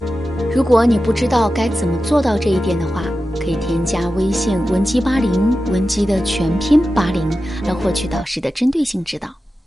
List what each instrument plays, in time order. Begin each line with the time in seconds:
Already playing: sub bass D#2, ambient pad D#3 C#4 F4 G#4, nylon-string guitar G#3 C#4 D#4 F4 A#4
0.07 cabasa
0.23 kalimba D#4, cabasa
0.36 nylon-string guitar G#3 C#4 D#4 F4 A#4, kalimba A#4, cabasa
0.71 kalimba D#4, cabasa
0.88 nylon-string guitar G#3 C#4 D#4 F4 A#4, kalimba G#4, cabasa
1.05 cabasa
1.19 nylon-string guitar G#3 C#4 F4 A#4, kalimba D#4
1.36 kalimba A#4, cabasa
1.56 cabasa
1.68 nylon-string guitar G#3 C#4 F4 A#4, kalimba D#4, cabasa
1.87 kalimba G#4
2.00 nylon-string guitar G#3 C#4 F4, cabasa
2.04 nylon-string guitar A#4
2.20 kalimba D#4, cabasa
2.35 kalimba A#4, cabasa
2.52 nylon-string guitar G#3 C#4 D#4 F4 A#4, cabasa
2.67 kalimba D#4, cabasa
2.85 kalimba G#4, cabasa
2.99 sub bass A#1, nylon-string guitar G#3 C4 F4, ambient pad G#3 A#3
3.03 ambient pad D#4, nylon-string guitar A#4, cabasa
3.18 kalimba D#4
3.33 kalimba A#4, cabasa
3.51 nylon-string guitar G#3 C4 D#4 F4 A#4, cabasa
3.66 kalimba D#4, cabasa
3.84 nylon-string guitar G#3 C4 F4, kalimba G#4
3.88 nylon-string guitar A#4
4.01 cabasa
4.18 kalimba D#4, cabasa
4.32 nylon-string guitar G#3 C4 D#4 F4 A#4, kalimba A#4, cabasa
4.64 nylon-string guitar G#3 C4 D#4 F4, kalimba D#4, cabasa
4.68 nylon-string guitar A#4
4.84 kalimba G#4, cabasa
5.00 cabasa
5.15 nylon-string guitar G#3 C4 D#4 F4 A#4, kalimba D#4
5.19 cabasa
5.32 kalimba A#4, cabasa
5.51 cabasa
5.64 nylon-string guitar G#3 C4 D#4 F4 A#4, ambient pad C4, kalimba D#4, cabasa
5.83 kalimba G#4
5.99 cabasa
6.14 nylon-string guitar G#3 C4 F4, kalimba D#4, cabasa
6.18 nylon-string guitar A#4
6.32 kalimba A#4, cabasa
6.47 nylon-string guitar G#3 C4 D#4 F4 A#4
6.64 kalimba D#4, cabasa
6.84 kalimba G#4, cabasa
6.95 nylon-string guitar G#3 C4 D#4 F4 A#4, cabasa
7.15 kalimba D#4
7.30 kalimba F4, cabasa
7.49 cabasa
7.61 nylon-string guitar G#3 C4 F4, kalimba F4, cabasa
7.65 nylon-string guitar C5
7.79 nylon-string guitar G#3 C4 D#4 F4 A#4, kalimba G#4
7.83 cabasa
7.98 cabasa
8.11 nylon-string guitar G#3 C4 D#4 F4 D5, kalimba F5, cabasa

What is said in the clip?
如果你不知道该怎么做到这一点的话，可以添加微信文姬八零，文姬的全拼八零，来获取导师的针对性指导。